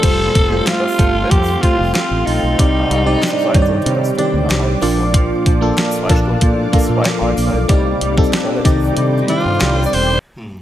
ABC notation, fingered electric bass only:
X:1
M:4/4
L:1/16
Q:1/4=94
K:Cdor
V:1 name="Fingered electric bass" clef=bass
F,,,2 F,,,2 z2 G,,,2 F,,2 z F,,, z A,,, B,,, =B,,, | C,,2 C,,2 z2 G,,2 C,2 z D,, C,,2 B,,,2- | B,,,2 B,,,2 z2 B,,,2 B,,2 z B,, z B,,, B,,, =B,,, | C,,2 C,,2 z2 C,,2 C,2 z G,, C,,2 =E,,,2 |]